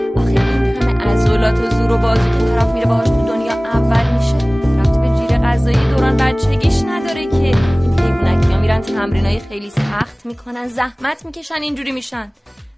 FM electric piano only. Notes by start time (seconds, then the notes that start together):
Already playing: F4 A4
0.15 A#3 D4 F4 G4
1.04 A#3 D4 F4 A4
1.70 A#3 D4 F4 A4
2.39 A#3 D4 F4 A4
3.05 A#3 D4 E4 G4
3.73 A#3 D4 E4 G4
4.63 A#3 D4 E4 G4
5.29 A#3 D4 E4 G4
5.97 A#3 D4 E4 G4
6.63 A3 C4 E4 G4
7.32 A3 C4 E4 G4
8.22 A3 C4 G4 E5
8.87 A3 C4 E4 G4